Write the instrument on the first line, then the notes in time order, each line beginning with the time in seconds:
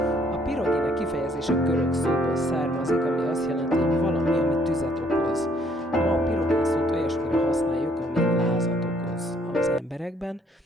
felt piano
Already playing: D2 A2 D4 F4 A4 C5
0.64 D4 F4 A4
1.48 F2 C3 C4 F4 A4
2.04 C4 F4 G4
2.88 C4 F4 A4
3.71 E2 E3 D4 E4 C5
4.26 D4 E4 C5
5.10 D4 E4 G4
5.92 E2 E3 D4 E4 C5
6.49 D4 E4 A4
7.32 D4 E4 C5
8.16 A#2 F3 D4 A#4 C5
9.55 D4 A#4 C5